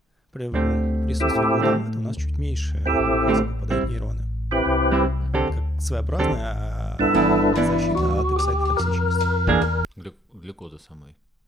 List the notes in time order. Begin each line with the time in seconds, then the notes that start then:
0.52 D2 D3 A3 C4 G4
1.20 C4 E4 G4 A4
1.35 A2
1.61 D3 A3 C4 G4
2.17 D2
2.86 C4 E4 G4 A4
2.99 A1
3.27 D3 A3 C4 G4
3.70 G3 C4 E4
3.82 A1
4.51 C4 E4 G4 B4
4.66 C2
4.91 G3 C4 E4
5.34 D3 C4 G4 A4
5.49 D2
6.19 D3 C4 G4 A4
6.31 A1
6.99 A1 G2 B3 D4 E4 A4
7.14 G1 E3 B3 D4, ride
7.54 E3 B3 D4 E4, hi-hat pedal, ride
7.82 ride
7.95 D2 F#4, ride
8.36 G4, hi-hat pedal, ride
8.65 ride
8.77 F2 A#4, ride
9.21 hi-hat pedal, ride
9.47 E3 A#3 D4 G#4, kick
9.61 E2, ride